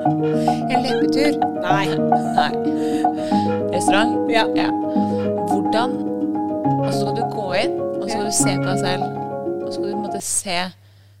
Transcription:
<<
  \new Staff \with { instrumentName = "Felt piano" } { \time 3/4 \key ees \minor \tempo 4 = 108 << { r2. | r2. | aes''8 r2 r8 | r2. |
aes''8 r2 r8 | <f''' des''''>2. | } \\ { <ees'' ges''>16 bes'16 ees''16 ges''16 f''16 ges''16 bes'16 ees'16 bes'16 ees'16 ges''16 ees''16 | ges''16 bes'16 ees''16 ges''16 f''16 ges''16 bes'16 ees'16 bes'16 ees'16 ges''16 ees''16 | r16 ces''16 ees''16 aes''16 ges''16 aes''16 ces''16 ees'16 ces''16 ees'16 aes''16 ees''16 | aes''16 ces''16 ees''16 aes''16 ges''16 aes''16 ces''16 ees'16 ces''16 ees'16 aes''16 ees''16 |
r16 des''16 f''16 aes''16 ges''16 aes''16 des''16 f'16 des''16 f'16 aes''16 f''16 | aes''16 des''16 f''16 aes''16 ges''16 aes''16 des''16 f'16 des''16 f'16 aes''16 f''16 | } >> }
  \new Staff \with { instrumentName = "Felt piano" } { \clef bass \time 3/4 \key ees \minor ees8 bes4 r4. | ees8 bes4 r4. | aes,8 aes8 ees'4 r4 | aes,8 aes8 ees'4 r4 |
des8 aes4 r4. | des8 aes4 r4. | }
>>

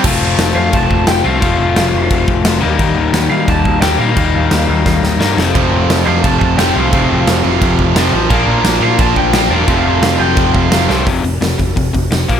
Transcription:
<<
  \new Staff \with { instrumentName = "Lead electric guitar" } { \time 4/4 \key f \mixolydian \tempo 4 = 174 r4. f''8 a''4 g''8 f''8~ | f''2~ f''8 r4. | r4. f''8 a''4 g''8 f''8~ | f''2~ f''8 r4. |
r4. f''8 a''8 a''8 g''8 f''8~ | f''2~ f''8 r4. | r4. f''8 a''8 g''4 f''8~ | f''8 f''8 f''8 g''4 f''4 r8 |
\key c \mixolydian r1 | }
  \new Staff \with { instrumentName = "Overdriven electric guitar" } { \clef bass \time 4/4 \key f \mixolydian <f a c' f'>2.~ <f a c' f'>8 <f a c' f'>8 | <f a c' f'>2.~ <f a c' f'>8 <ees g bes ees'>8~ | <ees g bes ees'>2. <ees g bes ees'>8 <ees g bes ees'>8~ | <ees g bes ees'>2. <ees g bes ees'>8 <f, c f a c'>8~ |
<f, c f a c'>2. <f, c f a c'>8 <f, c f a c'>8~ | <f, c f a c'>2. <f, c f a c'>8 r8 | <bes, f bes d'>2.~ <bes, f bes d'>8 <bes, f bes d'>8 | <f, c f a c'>2.~ <f, c f a c'>8 <f, c f a c'>8 |
\key c \mixolydian <f, c f>8 <f, c>8 <f, c>8 <f, c>8 <f, c>8 <f, c>8 <f, c>8 <bes, f bes>8 | }
  \new Staff \with { instrumentName = "Distorted electric guitar" } { \clef bass \time 4/4 \key f \mixolydian r1 | r1 | r1 | r1 |
<f, c f>4. <f, c f>4. <f, c f>4 | <f, c f>4. <f, c f>4. <f, c f>4 | <bes, f bes>4. <bes, f bes>4. <bes, f bes>4 | <f, c f>4. <f, c f>4. <f, c f>4 |
\key c \mixolydian r1 | }
  \new Staff \with { instrumentName = "Picked electric bass" } { \clef bass \time 4/4 \key f \mixolydian f,,8 f,,8 f,,8 f,8 f,,8 f,,8 f,,8 c,8 | f,,8 f,,8 f,,8 f,,8 f,,8 f,,8 f,,8 ees,8 | ees,8 ees,8 ees,8 ees8 ees,8 ees,8 ees,8 bes,8 | ees,8 ees,8 ees,8 ees,8 ees,8 ees,8 g,8 f,,8 |
f,,8 f,,8 f,,8 f,8 f,,8 f,,8 f,,8 c,8 | f,,8 f,,8 f,,8 f,,8 f,,8 f,,8 f,,8 a,,8 | bes,,8 bes,,8 bes,,8 bes,8 bes,,8 bes,,8 bes,,8 e,,8 | f,,8 f,,8 f,,8 f,,8 f,,8 f,,8 f,,8 c,8 |
\key c \mixolydian f,,8 f,,8 f,,8 f,,8 f,,8 f,,8 f,,8 bes,,8 | }
  \new DrumStaff \with { instrumentName = "Drums" } \drummode { \time 4/4 <cymc bd>4 <cymc sn>4 <cymc bd>8 bd8 <cymc sn>4 | <cymc bd>4 <cymc sn>4 <cymc bd>8 bd8 <cymc sn>4 | <cymc bd>4 <cymc sn>4 <cymc bd>8 bd8 <cymc sn>4 | <cymc bd>4 <cymc sn>4 <bd sn>8 sn8 sn8 sn8 |
<cymc bd>4 <cymc sn>4 <cymc bd>8 bd8 <cymc sn>4 | <cymc bd>4 <cymc sn>4 <cymc bd>8 bd8 <cymc sn>4 | <cymc bd>4 <cymc sn>4 <cymc bd>8 bd8 <cymc sn>4 | <cymc bd>4 <cymc sn>4 <cymc bd>8 bd8 <cymc sn>8 sn8 |
<hho bd>8 hho8 <hho sn>8 <hho bd>8 <hho bd>8 <hho bd>8 <hho sn>8 <hho bd>8 | }
>>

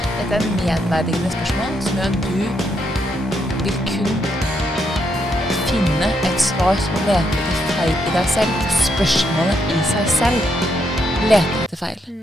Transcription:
<<
  \new Staff \with { instrumentName = "Overdriven electric guitar" } { \time 4/4 \key c \mixolydian \tempo 4 = 165 r1 | r1 | r1 | r4 ees''8 f''4~ f''16 d''8. c''8~ |
c''4. r2 r8 | r4 ees''8 f''8 g''4 a''4 | e''2 r8 d''4 c''8~ | c''8 d''4 c''8 a'8 a'4 c''8 | }
  \new Staff \with { instrumentName = "Distorted electric guitar" } { \clef bass \time 4/4 \key c \mixolydian r1 | r1 | r1 | r1 |
r1 | <ees g bes ees'>4. <f a c' f'>4. <f a c' f'>4 | <c e g c' e'>4. <c e g c' e'>8 <aes, ees aes c' ees'>4. <aes, ees aes c' ees'>8 | <f, c f a c'>2.~ <f, c f a c'>8 <f, c f a c'>8 | }
  \new Staff \with { instrumentName = "Distorted electric guitar" } { \clef bass \time 4/4 \key c \mixolydian <bes, f bes>8 <bes, f>8 <bes, f>8 <bes, f>8 <bes, f>8 <bes, f>8 <bes, f>8 <bes, f bes>8 | <c g c'>8 <c g>8 <c g>8 <c g>8 <c g>8 <c g>8 <c g>8 <c g c'>8 | <c g c'>8 <c g>8 <c g>8 <c g>8 <c g>8 <c g>8 <c g>8 <c g c'>8 | <ees g bes ees'>8 <ees g bes ees'>8 <ees g bes ees'>8 <f a c' f'>8 <f a c' f'>8 <f a c' f'>8 <f a c' f'>8 <f a c' f'>8 |
<c g c' e'>8 <c g c' e'>8 <c g c' e'>8 <c g c' e'>8 <aes, ees aes c' ees'>8 <aes, ees aes c' ees'>8 <aes, ees aes c' ees'>8 <aes, ees aes c' ees'>8 | <ees g bes ees'>8 <ees g bes ees'>8 <ees g bes ees'>8 <f a c' f'>8 <f a c' f'>8 <f a c' f'>8 <f a c' f'>8 <f a c' f'>8 | <c g c' e'>8 <c g c' e'>8 <c g c' e'>8 <c g c' e'>8 <aes, ees aes c' ees'>8 <aes, ees aes c' ees'>8 <aes, ees aes c' ees'>8 <aes, ees aes c' ees'>8 | <f, c f a c'>4. <f, c f a c'>4. <f, c f a c'>4 | }
  \new Staff \with { instrumentName = "Distorted electric guitar" } { \clef bass \time 4/4 \key c \mixolydian <bes, f bes>8 <bes, f>8 <bes, f>8 <bes, f>8 <bes, f>8 <bes, f>8 <bes, f>8 <bes, f bes>8 | <c g c'>8 <c g>8 <c g>8 <c g>8 <c g>8 <c g>8 <c g>8 <c g c'>8 | <c g c'>8 <c g>8 <c g>8 <c g>8 <c g>8 <c g>8 <c g>8 <c g c'>8 | <ees bes ees'>8 <ees bes ees'>8 <ees bes ees'>8 <f, c f>8 <f, c f>8 <f, c f>8 <f, c f>8 <f, c f>8 |
<c g c'>8 <c g c'>8 <c g c'>8 <c g c'>8 <aes, ees aes>8 <aes, ees aes>8 <aes, ees aes>8 <aes, ees aes>8 | <ees bes ees'>8 <ees bes ees'>8 <ees bes ees'>8 <f, c f>8 <f, c f>8 <f, c f>8 <f, c f>8 <f, c f>8 | <c g c'>8 <c g c'>8 <c g c'>8 <c g c'>8 <aes, ees aes>8 <aes, ees aes>8 <aes, ees aes>8 <aes, ees aes>8 | <f, c f>2~ <f, c f>8 <f, c f>8 <f, c f>4 | }
  \new Staff \with { instrumentName = "Picked electric bass" } { \clef bass \time 4/4 \key c \mixolydian bes,,8 bes,,8 bes,,8 bes,,8 bes,,8 f,8 f,,8 bes,,8 | c,8 c,8 c,8 c,8 c,8 c,8 g,,8 g,,8 | c,8 c,8 c,8 c,8 c,8 g,8 g,,8 c,8 | ees,8 ees,8 ees,8 f,,8 c,8 f,,8 c,8 b,,8 |
c,8 c,8 c,8 c,8 aes,,8 aes,,8 ees,8 aes,,8 | ees,8 ees,8 ees,8 f,,8 c,8 f,,8 c,8 f,,8 | c,8 c,8 c,8 c,8 aes,,8 aes,,8 ees,8 ees,8 | f,,8 f,,8 f,,4 f,,8 f,,8 f,,4 | }
  \new DrumStaff \with { instrumentName = "Drums" } \drummode { \time 4/4 <hho bd>4 <hho sn>8 bd16 bd16 <hho bd>4 <hho sn>4 | <hho bd>4 <hho sn>8 bd16 bd16 <hho bd>4 <hho sn>4 | <hho bd>4 <hho sn>8 bd16 bd16 <bd sn>4 sn8 sn8 | <cymc bd>8 bd8 <hho sn>8 bd8 hho8 bd8 <hho sn>8 bd8 |
<hho bd>8 bd8 <hho sn>4 <hho bd>8 bd8 <hho sn>8 bd8 | <cymc bd>8 bd8 <hho sn>8 bd8 hho8 bd8 <hho sn>8 bd8 | <hho bd>8 bd8 <hho sn>4 <bd sn>8 tommh8 toml8 tomfh8 | <cymc bd>8 bd8 <cymc sn>4 <cymc bd>8 bd8 <cymc sn>4 | }
>>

